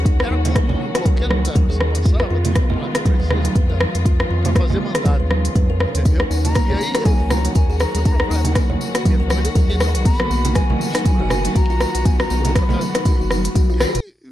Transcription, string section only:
0.00 6.01 D#3 medium
0.00 2.01 F#3 medium
0.00 2.01 A#3 medium
0.00 2.01 C#4 medium
0.00 2.01 F#4 medium
2.05 6.02 F3 medium
2.05 6.01 G#3 medium
2.05 4.04 B3 medium
2.05 6.02 F4 medium
4.05 10.01 C#4 medium
6.05 14.01 D#3 medium
6.05 14.01 F#3 medium
6.05 14.01 A#3 medium
6.05 14.01 F#4 medium
10.06 14.01 B3 medium

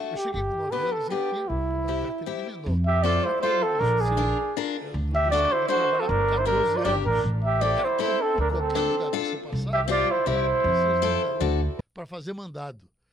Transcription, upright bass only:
0.34 0.48 G1 medium
1.50 2.00 C2 medium
2.66 3.16 F2 medium
3.81 4.30 A#1 medium
4.94 5.44 D2 medium
6.09 6.58 G1 medium
6.85 7.04 G1 medium
7.06 7.21 A1 medium
7.24 7.73 A1 medium
8.38 8.87 D2 medium
9.52 10.01 C2 medium
10.27 10.51 C2 medium
10.64 11.14 F2 medium
11.41 11.66 D2 loud

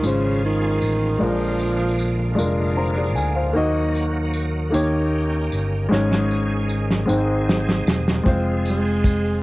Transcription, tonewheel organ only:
0.00 1.19 F3 soft
0.00 3.52 G#3 soft
0.00 1.19 F4 soft
0.00 1.19 G#4 medium
1.21 3.54 D3 medium
1.21 5.87 A#3 soft
1.21 3.54 F4 medium
3.56 8.23 D#3 soft
3.56 4.73 F#3 soft
3.56 4.73 F#4 medium
4.73 7.06 C#4 soft
4.73 5.90 G4 soft
5.92 9.41 G#3 soft
5.92 7.07 G#4 medium
7.08 9.42 C4 soft
7.08 9.41 G#4 medium
8.26 9.42 F3 soft

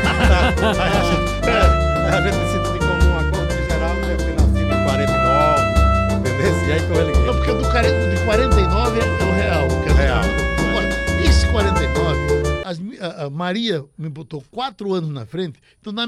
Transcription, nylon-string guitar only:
0.00 0.20 G#2 medium
0.04 0.52 F#3 medium
0.04 0.52 A#3 medium
0.04 0.52 C4 medium
0.24 0.89 D#3 medium
0.58 0.87 F#3 soft
0.58 0.87 A#3 soft
0.58 0.87 C4 medium
0.93 1.58 G2 medium
0.93 1.25 F3 medium
0.93 1.25 A#3 medium
0.93 1.26 D4 medium
1.42 1.90 F3 medium
1.42 1.90 A#3 medium
1.42 1.90 D4 medium
1.62 2.27 D3 medium
1.95 2.24 F3 medium
1.95 2.25 A#3 medium
1.95 2.25 D4 medium
2.31 2.96 G2 medium
2.31 2.77 F3 medium
2.31 2.77 A#3 medium
2.31 2.77 D4 medium
2.80 3.28 F3 medium
2.80 3.28 A#3 medium
2.80 3.28 D4 medium
3.00 3.65 D3 medium
3.33 3.63 F3 soft
3.33 3.63 A#3 soft
3.33 3.63 D4 medium
3.69 4.35 C3 medium
3.69 4.15 G3 soft
3.69 4.15 A#3 medium
3.69 4.16 E4 medium
4.18 4.66 G3 medium
4.18 4.66 A#3 medium
4.18 4.66 E4 medium
4.38 5.04 G2 medium
4.71 4.92 G3 medium
4.71 4.92 A#3 medium
4.71 4.92 E4 medium
5.07 5.72 C3 medium
5.07 5.53 G3 medium
5.07 5.53 A#3 medium
5.07 5.54 E4 medium
5.56 6.04 G3 medium
5.56 6.04 A#3 medium
5.56 6.04 E4 medium
5.76 6.41 G2 medium
6.09 6.30 G3 soft
6.09 6.30 A#3 soft
6.09 6.30 E4 medium
6.45 7.10 F3 medium
6.45 6.77 C4 medium
6.45 6.77 E4 medium
6.45 6.77 A4 medium
6.94 7.41 C4 medium
6.94 7.42 E4 medium
6.94 7.42 A4 medium
7.14 7.79 C3 medium
7.47 7.68 C4 medium
7.47 7.68 E4 medium
7.47 7.68 A4 medium
7.83 8.48 F3 medium
7.83 8.15 C4 medium
7.83 8.15 E4 medium
7.83 8.16 A4 medium
8.32 8.79 C4 medium
8.32 8.79 E4 medium
8.32 8.80 A4 medium
8.52 9.17 C3 medium
8.85 9.14 C4 medium
8.85 9.15 E4 soft
8.85 9.15 A4 medium
9.21 9.86 E3 medium
9.21 9.67 A#3 medium
9.21 9.67 D4 soft
9.21 9.67 G4 medium
9.70 10.17 A#3 medium
9.70 10.17 D4 medium
9.70 10.17 G4 medium
9.90 10.55 E3 medium
10.23 10.52 A#3 medium
10.23 10.52 D4 medium
10.23 10.53 G4 medium
10.58 11.23 A2 medium
10.58 10.90 G3 medium
10.58 10.91 C#4 medium
10.58 10.91 E4 medium
11.07 11.55 G3 medium
11.07 11.55 C#4 medium
11.07 11.55 E4 medium
11.27 11.92 E3 soft
11.60 11.81 G3 soft
11.60 11.81 C#4 medium
11.60 11.81 E4 medium
11.95 12.61 D3 soft
11.95 12.24 C4 medium
11.95 12.25 F4 medium
11.95 12.25 A4 medium
12.29 12.58 C4 medium
12.29 12.58 F4 medium
12.29 12.59 A4 medium

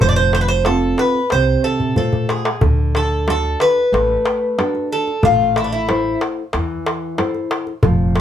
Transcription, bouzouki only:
0.02 0.08 C5 loud
0.09 0.15 D5 medium
0.16 0.33 C5 loud
0.35 0.41 C5 loud
0.41 0.48 B4 medium
0.48 0.65 C5 loud
0.66 0.96 A4 medium
0.99 1.29 B4 medium
1.32 1.64 C5 medium
1.64 1.95 A4 medium
1.98 2.28 A4 medium
2.30 2.60 G#4 medium
2.96 3.29 A4 medium
3.30 3.59 A4 loud
3.61 4.87 B4 loud
4.92 5.25 A4 medium
5.25 5.57 F4 medium
5.57 5.63 E4 medium
5.64 5.71 D4 medium
5.72 6.19 E4 medium

